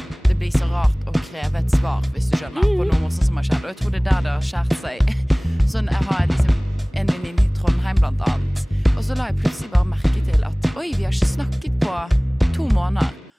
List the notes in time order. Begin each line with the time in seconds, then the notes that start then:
0.10 muted fingered electric bass stroke, snare
0.25 G1, kick, closed hi-hat
0.54 B1, kick, snare, closed hi-hat
0.84 G1, kick, closed hi-hat
1.14 snare, closed hi-hat
1.42 F#1, closed hi-hat
1.58 B1
1.73 C2, kick, snare, closed hi-hat
2.03 closed hi-hat
2.17 B1
2.33 snare, closed hi-hat
2.46 muted fingered electric bass stroke
2.62 C2, kick, closed hi-hat
2.92 E2, kick, snare, closed hi-hat
3.21 C2, kick, closed hi-hat
3.51 snare, closed hi-hat
3.81 B1, closed hi-hat
3.96 B1
4.11 C2, kick, snare, closed hi-hat
4.41 closed hi-hat
4.55 B1
4.70 snare, closed hi-hat
4.85 muted fingered electric bass stroke
5.00 C2, kick, closed hi-hat
5.30 kick, snare, closed hi-hat
5.45 E2
5.60 C2, kick, closed hi-hat
5.74 B1
5.89 C2, snare
6.01 snare
6.11 snare
6.19 D2, mid tom
6.30 C2, snare
6.40 floor tom
6.49 G1, kick, snare, closed hi-hat
6.79 closed hi-hat
6.94 F#1
7.08 snare, closed hi-hat
7.23 muted fingered electric bass stroke, snare
7.38 G1, kick, closed hi-hat
7.67 B1, kick, snare, closed hi-hat
7.96 G1, kick, closed hi-hat
8.26 F#1, snare, closed hi-hat
8.56 closed hi-hat
8.71 G1
8.85 G1, kick, snare, closed hi-hat
9.16 closed hi-hat
9.29 F#1
9.45 snare, closed hi-hat
9.59 muted fingered electric bass stroke, snare
9.75 G1, kick, closed hi-hat
10.04 B1, kick, snare, closed hi-hat
10.33 G1, kick, closed hi-hat
10.63 snare, closed hi-hat
10.92 F#1, closed hi-hat
11.07 B1
11.22 C2, kick, snare, closed hi-hat
11.52 closed hi-hat
11.66 B1
11.81 snare, closed hi-hat
11.97 muted fingered electric bass stroke
12.11 C2, kick, closed hi-hat
12.40 E2, kick, snare, closed hi-hat
12.70 C2, kick, closed hi-hat
13.01 snare, closed hi-hat